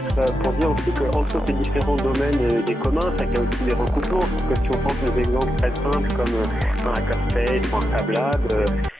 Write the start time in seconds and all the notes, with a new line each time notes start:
Already playing: C5 A5
0.10 G1 D3 G3 A#3 D4 G4, kick, closed hi-hat
0.27 closed hi-hat
0.44 G3, closed hi-hat
0.61 A#1 G3, closed hi-hat
0.66 A#4
0.79 snare, closed hi-hat
0.96 D4 G5, closed hi-hat
1.13 G1 G3, kick, closed hi-hat
1.30 A3, closed hi-hat
1.47 G1 G3, closed hi-hat
1.64 closed hi-hat
1.81 G3, kick, closed hi-hat
1.98 A#1 G3, closed hi-hat
2.16 snare, closed hi-hat
2.33 D4, closed hi-hat
2.50 G3, closed hi-hat
2.67 A3, closed hi-hat
2.84 D#1 D#3 G3 D#4, kick, closed hi-hat
3.01 closed hi-hat
3.18 G3, closed hi-hat
3.36 G1 G3, closed hi-hat
3.53 snare, closed hi-hat
3.70 D4, closed hi-hat
3.87 D#1 G3, kick, closed hi-hat
4.04 A3, closed hi-hat
4.21 D#1 G3, snare, closed hi-hat
4.38 closed hi-hat
4.56 G3, kick, closed hi-hat
4.73 D#1 G3, closed hi-hat
4.90 snare, closed hi-hat
5.07 D4, closed hi-hat
5.24 D#1 A3, kick, closed hi-hat
5.41 G3, closed hi-hat
5.58 G1 D3 G3 D4, kick, closed hi-hat
5.76 closed hi-hat
5.93 G3, closed hi-hat
6.10 A#1 G3, closed hi-hat
6.27 snare, closed hi-hat
6.44 A3, closed hi-hat
6.61 G1 G3, kick, closed hi-hat
6.78 A3, closed hi-hat
6.96 G1 G3, closed hi-hat
7.13 closed hi-hat
7.30 G3, kick, closed hi-hat
7.47 A#1 G3, closed hi-hat
7.64 snare, closed hi-hat
7.81 A3, closed hi-hat
7.98 G3, closed hi-hat
8.16 A3, closed hi-hat
8.33 A1 C3 G3 A3 E4, kick, closed hi-hat
8.47 C5, closed hi-hat
8.67 G3, closed hi-hat
8.77 A5
8.84 C2 G3, closed hi-hat